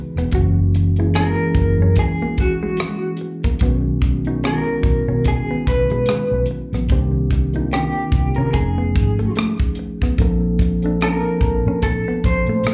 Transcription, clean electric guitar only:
1.15 1.99 A#4 medium
1.99 2.40 G#4 medium
2.40 3.17 F#4 medium
4.47 5.28 A#4 medium
5.28 5.65 G#4 medium
5.68 6.45 B4 medium
7.73 8.36 G4 medium
8.36 8.53 A#4 medium
8.53 9.32 G#4 medium
11.03 11.83 A#4 medium
11.83 12.25 A4 medium
12.25 12.74 C5 medium

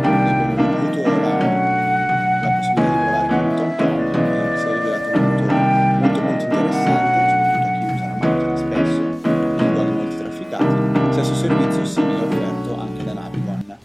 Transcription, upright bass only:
0.04 0.63 C2 loud
0.72 1.02 A#1 loud
1.41 2.00 B1 loud
2.09 2.38 B1 medium
2.43 2.72 B1 medium
2.77 3.36 C#2 loud
3.79 4.09 C#2 medium
4.14 4.43 B1 loud
5.16 5.45 C2 loud
5.50 6.09 C2 loud
6.18 6.47 A#1 loud
6.86 7.45 B1 loud
7.55 7.84 B1 medium
7.89 8.18 B1 medium
8.23 8.82 C#2 loud
9.25 9.54 C#2 medium
9.59 9.88 B1 loud
10.61 10.91 C2 loud
10.95 11.54 C2 loud
11.64 11.93 A#1 loud
12.32 12.91 B1 loud
13.00 13.29 B1 medium
13.34 13.61 B1 medium

